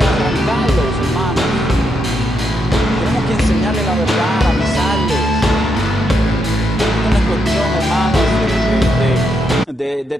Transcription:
0.00 0.32 E1 medium
0.00 0.31 E2 medium
0.00 0.31 C#3 medium
0.00 0.18 B4 medium
0.00 kick medium
0.00 snare loud
0.00 closed hi-hat medium
0.19 0.35 A4 medium
0.33 0.66 D2 medium
0.33 0.64 E2 medium
0.33 0.65 C#3 medium
0.33 2.34 G4 medium
0.33 closed hi-hat medium
0.67 1.00 E1 medium
0.67 0.98 E2 medium
0.67 0.98 B2 medium
0.67 kick loud
0.67 closed hi-hat medium
1.02 1.34 E1 medium
1.02 1.33 E2 medium
1.02 1.33 B2 medium
1.02 closed hi-hat medium
1.36 2.00 E1 medium
1.36 1.67 E2 medium
1.36 1.67 C#3 medium
1.36 snare loud
1.36 closed hi-hat medium
1.70 2.00 E2 medium
1.70 2.00 C#3 medium
1.70 kick medium
1.70 closed hi-hat medium
2.02 2.68 A1 medium
2.02 2.33 E2 medium
2.02 2.34 B2 medium
2.02 closed hi-hat medium
2.35 2.67 E2 medium
2.35 2.67 B2 medium
2.35 closed hi-hat medium
2.69 3.04 E1 medium
2.69 3.01 E2 medium
2.69 3.01 C#3 medium
2.69 kick medium
2.69 closed hi-hat medium
2.74 snare loud
2.91 snare soft
3.03 3.37 E1 medium
3.03 3.35 E2 medium
3.03 3.35 C#3 medium
3.03 closed hi-hat medium
3.37 4.03 D2 medium
3.37 3.69 D3 medium
3.37 3.69 A3 medium
3.37 kick loud
3.37 closed hi-hat medium
3.71 4.03 D3 medium
3.71 4.03 A3 medium
3.71 closed hi-hat medium
4.05 4.38 A2 medium
4.05 4.37 D3 medium
4.05 4.37 B3 medium
4.05 snare loud
4.05 closed hi-hat medium
4.39 4.72 D2 medium
4.39 4.71 D3 medium
4.39 4.71 B3 medium
4.39 4.58 B4 medium
4.39 kick medium
4.39 closed hi-hat medium
4.61 4.76 E5 medium
4.73 5.06 D2 medium
4.73 5.05 D3 medium
4.73 5.05 A3 loud
4.73 5.09 B5 medium
4.73 closed hi-hat medium
5.07 5.40 D2 medium
5.07 5.38 D3 medium
5.07 5.39 A3 medium
5.07 7.09 A5 loud
5.07 closed hi-hat medium
5.40 5.74 D2 medium
5.40 5.72 D3 medium
5.40 5.72 B3 medium
5.40 kick medium
5.40 snare loud
5.40 closed hi-hat medium
5.74 6.08 G1 medium
5.74 6.06 D3 medium
5.74 6.06 B3 medium
5.74 snare soft
5.74 closed hi-hat medium
6.09 6.42 A1 medium
6.09 6.40 A2 medium
6.09 6.40 E3 medium
6.09 kick loud
6.09 closed hi-hat medium
6.43 6.76 A1 medium
6.43 6.75 A2 medium
6.43 6.75 E3 medium
6.43 closed hi-hat medium
6.78 7.42 A1 medium
6.78 7.09 A2 medium
6.78 7.09 F#3 medium
6.78 snare loud
6.78 closed hi-hat loud
7.12 7.43 A2 medium
7.12 7.43 F#3 medium
7.12 kick medium
7.12 closed hi-hat medium
7.45 8.09 D2 medium
7.45 7.76 A2 medium
7.45 7.76 E3 medium
7.45 7.80 E5 medium
7.45 closed hi-hat medium
7.79 8.10 A2 medium
7.79 8.11 E3 medium
7.79 8.14 G5 medium
7.79 closed hi-hat medium
8.13 8.46 A1 medium
8.13 8.44 A2 medium
8.13 8.44 F#3 medium
8.13 8.47 E5 medium
8.13 kick medium
8.13 snare loud
8.13 closed hi-hat medium
8.33 snare soft
8.47 8.80 A1 medium
8.47 8.78 A2 medium
8.47 8.79 F#3 medium
8.47 9.65 E5 medium
8.47 closed hi-hat medium
8.80 9.46 E1 medium
8.80 9.15 E2 medium
8.80 9.13 E2 medium
8.80 9.16 B2 medium
8.80 9.13 B2 medium
8.80 9.14 E3 medium
8.80 9.16 G3 medium
8.80 9.16 B3 medium
8.80 9.65 E4 medium
8.80 9.16 G4 medium
8.80 9.65 B4 medium
8.80 9.65 G5 medium
8.80 kick loud
8.80 closed hi-hat medium
9.16 9.46 E2 medium
9.16 9.47 B2 medium
9.16 9.33 E3 medium
9.16 9.32 G3 medium
9.16 9.32 B3 medium
9.16 9.31 G4 medium
9.16 closed hi-hat medium
9.32 9.48 E3 soft
9.32 9.49 G3 soft
9.32 9.49 B3 medium
9.32 9.49 G4 medium
9.48 9.65 B1 medium
9.48 9.65 E2 medium
9.48 9.65 B2 medium
9.48 9.65 C#3 medium
9.48 9.65 E3 medium
9.48 9.65 G3 loud
9.48 9.65 B3 medium
9.48 9.65 G4 medium
9.48 snare loud
9.48 closed hi-hat medium

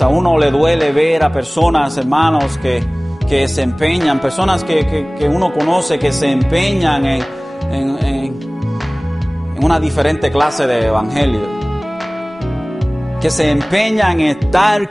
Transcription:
0.00 0.52 B1 medium
0.00 1.53 E3 medium
0.00 1.53 A3 medium
0.00 1.54 B3 medium
0.00 0.17 B3 loud
0.00 1.54 C#4 medium
0.00 1.54 F#4 medium
0.00 1.60 C#5 medium
0.00 1.60 A5 medium
0.00 1.58 E6 medium
0.00 kick loud
0.00 closed hi-hat medium
0.41 1.17 A3 medium
0.41 closed hi-hat medium
0.62 0.76 B1 medium
0.81 clap loud
0.81 closed hi-hat medium
1.21 1.36 E2 medium
1.21 closed hi-hat medium
1.60 3.13 E3 medium
1.60 3.13 A3 medium
1.60 3.14 B3 medium
1.60 3.14 C#4 medium
1.60 3.15 G#4 medium
1.60 3.20 B4 medium
1.60 3.20 G#5 medium
1.60 3.20 C#6 medium
1.60 kick loud
1.60 closed hi-hat medium
2.01 closed hi-hat medium
2.22 2.36 A2 medium
2.22 closed hi-hat soft
2.41 2.56 C#2 medium
2.41 clap loud
2.41 closed hi-hat medium
2.62 3.12 E2 medium
2.81 kick medium
2.81 closed hi-hat medium
3.20 3.72 E1 medium
3.20 4.33 F#3 medium
3.20 4.33 B3 medium
3.20 4.34 E4 medium
3.20 4.40 G#4 medium
3.20 4.35 G#4 medium
3.20 4.34 D#5 medium
3.20 4.40 F#5 medium
3.20 4.40 D#6 medium
3.20 kick loud
3.20 closed hi-hat medium
3.61 closed hi-hat medium
3.82 3.96 E1 medium
4.01 4.43 E4 loud
4.01 clap loud
4.01 closed hi-hat medium
4.40 4.56 F#1 medium
4.40 5.93 F#3 medium
4.40 5.93 A3 medium
4.40 6.00 A3 medium
4.40 5.94 C#4 medium
4.40 5.21 C#4 loud
4.40 5.94 E4 medium
4.40 5.94 G#4 medium
4.40 6.00 G#5 medium
4.40 7.98 E6 medium
4.40 kick medium
4.40 closed hi-hat medium
4.81 4.96 F#2 loud
4.81 kick loud
4.81 closed hi-hat medium
5.21 5.36 C#2 medium
5.21 6.03 B3 loud
5.21 closed hi-hat medium
5.42 closed hi-hat soft
5.61 clap loud
5.61 closed hi-hat medium
6.00 6.16 B1 medium
6.00 7.93 E3 medium
6.00 7.93 A3 medium
6.00 7.94 B3 medium
6.00 6.41 C#4 medium
6.00 7.94 C#4 medium
6.00 7.94 F#4 loud
6.00 7.99 C#5 medium
6.00 7.99 A5 medium
6.00 closed hi-hat medium
6.41 6.92 B1 medium
6.41 6.83 C#4 loud
6.41 kick loud
6.41 closed hi-hat medium
6.81 7.23 B3 medium
6.81 closed hi-hat medium
7.02 7.16 B1 medium
7.21 8.41 C#4 medium
7.21 clap loud
7.21 closed hi-hat medium
7.61 7.76 E2 medium
7.61 closed hi-hat medium
8.00 9.53 E3 medium
8.00 9.53 A3 medium
8.00 9.54 B3 medium
8.00 9.54 C#4 medium
8.00 9.55 G#4 medium
8.00 9.60 B4 medium
8.00 9.60 G#5 medium
8.00 9.60 C#6 medium
8.00 kick loud
8.00 closed hi-hat medium
8.41 closed hi-hat medium
8.62 8.76 A2 medium
8.62 closed hi-hat soft
8.81 8.96 C#2 medium
8.81 clap loud
8.81 closed hi-hat medium
9.02 9.52 E2 medium
9.21 kick medium
9.21 closed hi-hat medium
9.60 10.12 E1 medium
9.60 10.73 F#3 medium
9.60 10.73 B3 medium
9.60 10.74 E4 medium
9.60 10.80 G#4 medium
9.60 10.74 G#4 medium
9.60 10.74 D#5 medium
9.60 10.80 F#5 medium
9.60 10.80 D#6 medium
9.60 kick loud
9.60 closed hi-hat medium
10.01 closed hi-hat medium
10.22 10.36 E1 medium
10.41 10.98 E4 loud
10.41 clap loud
10.41 closed hi-hat medium
10.80 10.96 F#1 medium
10.80 12.33 F#3 medium
10.80 12.34 A3 medium
10.80 12.40 A3 medium
10.80 12.34 C#4 medium
10.80 12.34 E4 medium
10.80 12.35 G#4 medium
10.80 12.40 G#5 medium
10.80 14.38 E6 medium
10.80 kick medium
10.80 closed hi-hat medium
11.02 11.23 F#4 loud
11.21 11.36 F#2 loud
11.21 11.84 G#4 loud
11.21 kick loud
11.21 closed hi-hat medium
11.61 11.76 C#2 medium
11.61 closed hi-hat medium
11.82 12.43 E4 loud
11.82 closed hi-hat soft
12.01 clap loud
12.01 closed hi-hat medium
12.40 12.56 B1 medium
12.40 14.33 E3 medium
12.40 14.33 A3 medium
12.40 14.34 B3 medium
12.40 14.34 C#4 medium
12.40 12.81 D#4 medium
12.40 14.34 F#4 loud
12.40 14.39 C#5 medium
12.40 14.39 A5 medium
12.40 closed hi-hat medium
12.81 13.32 B1 loud
12.81 13.98 C#4 medium
12.81 kick loud
12.81 closed hi-hat medium
13.21 closed hi-hat medium
13.42 13.56 B1 medium
13.61 clap loud
13.61 closed hi-hat medium
14.01 14.16 E2 medium
14.01 closed hi-hat medium
14.40 14.80 E3 medium
14.40 14.80 A3 medium
14.40 14.80 B3 medium
14.40 14.80 C#4 medium
14.40 14.80 G#4 medium
14.40 14.80 B4 medium
14.40 14.80 G#5 medium
14.40 14.80 C#6 medium
14.40 kick loud
14.40 closed hi-hat medium

